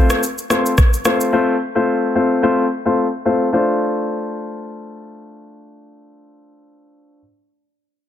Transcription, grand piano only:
Already playing: A3 C4 F4 C5
0.50 A3 C4 F4 C5
1.05 A3 C4 F4 C5
1.33 A3 C4 F4 C5
1.75 A3 C4 F4 C5
2.15 A3 C4 F4 C5
2.43 A3 C4 F4 C5
2.85 A3 C4 F4 C5
3.25 A3 C4 F4 C5
3.53 A3 D4 F4 C5

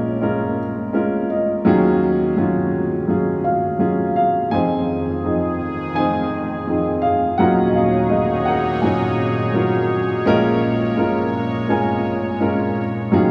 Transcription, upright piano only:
Already playing: A#1 A#2 G#3 C#4 F4 A#4
0.21 G#3 C#4 F4 A#4
0.93 G#3 C#4 F4 A#4
1.65 D#2 D#3 F#3 C#4 F4 G#4
2.37 F#3 C#4 F4 G#4
3.07 F#3 C#4 F4 G#4
3.79 F#3 C#4 F4 G#4
4.16 G#4 F5
4.51 F1 F2 F3 C4 D#4 G#4 C5 G#5
5.24 F3 C4 D#4 G#4
5.95 F3 C4 D#4 G#4 G#5
5.99 C5
6.67 F3 C4 D#4 G#4
7.02 F5
7.07 G#4
7.38 D#2 D#3 F#3 C#4 F4 G#4 A#4 F#5
7.68 D#5
7.75 G#4 F5
8.10 F#3 C#4 F#4 G#4 D#5 F5
8.45 A#4 F#5
8.82 F#3 C#4 F4 G#4 C#5 G#5
9.54 F#3 C#4 F4 A#4
10.26 A#1 A#2 G#3 C#4 F4 A#4
10.96 G#3 C#4 F4 A#4
11.68 G#3 C#4 F4 A#4
12.40 G#3 C#4 F4 A#4
13.12 D#2 D#3 F#3 C#4 F4 G#4

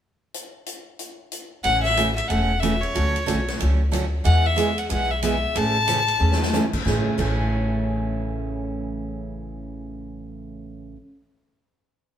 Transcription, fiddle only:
1.64 F#5
1.83 E5
2.16 E5
2.28 F#5
2.60 E5
2.81 C#5
4.25 F#5
4.46 E5
4.79 F#5
4.91 F#5
5.11 E5
5.24 E5
5.57 A5

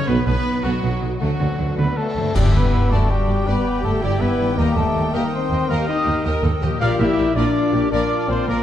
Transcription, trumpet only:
0.08 B4
0.27 B4
0.64 F#4
1.20 F#4
1.77 B4
1.97 A4
2.36 G4
2.54 B4
2.91 A4
3.10 G4
3.47 B4
3.84 A4
4.03 G4
4.21 B4
4.58 A#4
4.76 A4
5.14 A#4
5.32 C5
5.69 A#4
5.88 D#5
6.80 F5
6.99 E5
7.36 D5
7.92 D5
8.29 C5
8.48 A#4

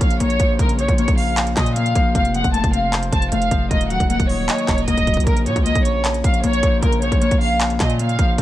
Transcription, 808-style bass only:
0.01 A#1
0.20 A#1
0.40 A#1
0.59 A#1
0.88 A#1
1.08 A#1
1.57 A#2
1.95 A#1
2.15 F1
2.44 F1
2.64 F1
3.12 F1
3.32 F1
3.51 F1
3.71 D#1
4.00 D#1
4.20 D#1
4.68 D#1
4.88 D#1
5.17 D#2
5.27 A#1
5.46 A#2
5.56 C#2
5.75 A#1
6.24 A#1
6.44 A#1
6.63 A#1
6.82 A#1
7.12 A#1
7.31 A#1
7.80 A#2
8.19 A#1
8.38 F1

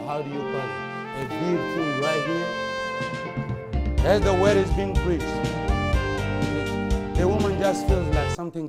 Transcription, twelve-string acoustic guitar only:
3.98 G2 D3 G3 A#3 D4 G4
4.21 G2 D3 G3 A#3 D4 G4
4.58 G3 A#3 D4 G4
4.95 G3 A#3 D4 G4
5.32 G2 D3 G3 A#3 D4 G4
5.56 G2 D3 G3 A#3 D4 G4
5.92 G2 D3 G3 A#3 D4 G4
6.17 G2 D3 G3 A#3 D4 G4
6.53 G3 A#3 D4 G4
6.90 G3 A#3 D4 G4
7.27 G2 D3 G3 A#3 D4 G4
7.52 G2 D3 G3 A#3 D4 G4
7.88 F3 C4 F4 A4
8.13 F3 C4 F4 A4

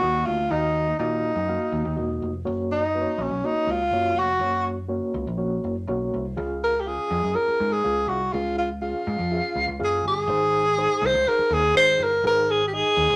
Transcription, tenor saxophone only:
Already playing: F#4
0.26 F4
0.51 D#4
0.99 D#4
2.72 D#4
3.22 C#4
3.46 D#4
3.70 F4
4.19 F#4
6.64 A#4
6.80 G4
6.88 G#4
7.35 A#4
7.72 G#4
8.09 F#4
8.33 F4
8.58 F4
8.82 F4
9.84 G#4
10.08 G#4
11.06 C5
11.28 A#4
11.53 G#4
11.77 C5
12.03 A#4
12.27 A#4
12.51 G#4
12.68 G4
12.74 G#4

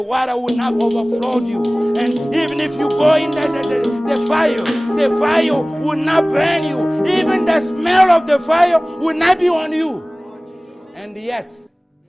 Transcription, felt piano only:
0.48 A#3
0.70 G#4
1.12 A#4
1.32 A#3
1.54 G#4
1.75 G#4
1.95 B3
2.17 C#3
2.38 E4
2.79 G#4
3.00 C#3
3.21 E4
3.42 E4
3.63 G#3
3.84 A#3
4.05 G#4
4.47 A#4
4.68 A#3
4.89 G#4
5.11 G#4
5.31 B3
5.52 D#3
5.73 D#4
6.15 G4
6.36 D#3
6.57 D#4
6.78 D#4
6.98 G3
7.14 A#3 B3
7.22 D#4
7.26 G#4

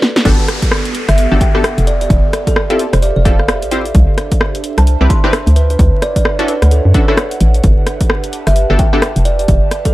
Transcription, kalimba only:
1.08 E5
1.41 G5
1.87 D5
2.01 D5
2.47 A4
2.93 C5
3.03 D5
3.16 D5
3.25 F5
3.39 F5
4.78 A5
5.10 C6
5.56 B4
5.70 B4
6.03 D5
6.16 D5
6.48 B4
6.62 B4
6.72 A4
8.47 E5
8.79 G5
9.25 D5
9.39 D5
9.85 A4

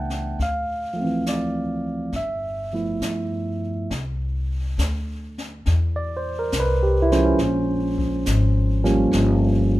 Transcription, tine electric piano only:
Already playing: E3 A3 B3 D4 F#5 G5 A5
0.42 F5
0.93 F3 A3
1.01 E3 C4
1.29 D5
2.16 E5
2.73 F3 A3 B3 E4
5.96 D5
6.17 C5
6.39 A#4
6.60 B4
6.83 G4
7.02 E4
7.11 F3 G#3 C#4 C5
7.25 C#4
8.84 F3 G3 A#3 C#4

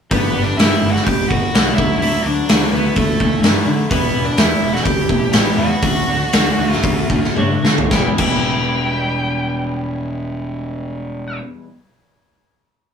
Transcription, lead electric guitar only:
0.12 B3 B4
0.44 D4 D5
0.57 E4 E5
0.91 F#4 F#5
1.04 G5
1.08 G4
1.28 F#4 F#5
1.75 E5
1.79 E4
1.99 E4 E5
2.22 D5
2.27 D4
2.72 B3 B4
2.96 A3 A4
3.91 B3 B4
4.25 D4 D5
4.38 E4 E5
4.74 F#4 F#5
4.83 G4 G5
5.32 G4 G5
5.57 F#4 F#5
6.73 E5
7.91 G5
8.18 G5

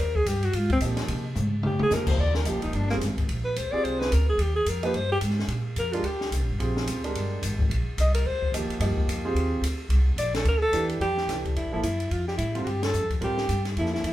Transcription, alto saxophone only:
0.00 A#4
0.16 G#4
0.27 G4
0.44 F#4
0.56 F4
0.73 C4
1.66 G4
1.83 G#4
1.94 A#4
2.08 C5
2.20 D5
2.36 A#4
2.48 G4
2.63 D#4
2.75 D4
2.90 A#3
3.45 B4
3.58 C5
3.72 D5
3.84 C5
4.00 B4
4.13 A#4
4.29 G#4
4.41 G4
4.56 G#4
4.69 A#4
4.85 B4
4.96 C5
5.12 G4
5.79 A#4
5.93 F4
6.05 G4
8.01 D#5
8.15 A#4
8.27 C5
10.18 D5
10.36 A4
10.48 A#4
10.62 A4
11.02 G4
11.56 E4
11.73 E4
11.83 E4
12.11 F4
12.28 G4
12.37 E4
12.64 F#4 G4
12.83 A4
13.24 G4
13.79 E4
13.93 E4
14.06 E4

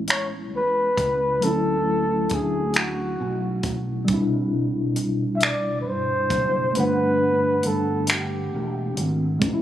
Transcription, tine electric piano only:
Already playing: G#3 B3 C#4 E4
1.39 F#3 A3
1.44 C#4 E4
4.05 B2 G3
4.10 D4 E4
6.72 A3 A#3
6.77 D4 F#5
6.81 B3
9.39 G#3 B3
9.44 C#4 D#4
9.53 E4

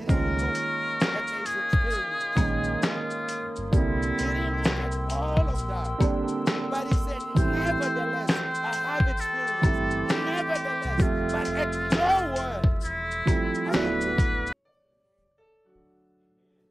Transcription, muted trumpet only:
0.10 A#4
1.46 G#4
2.83 F4
3.74 E4
7.38 C5
8.29 C5
9.20 A4
10.11 G4
11.02 F4
12.83 E4
13.70 A#4
13.74 B4

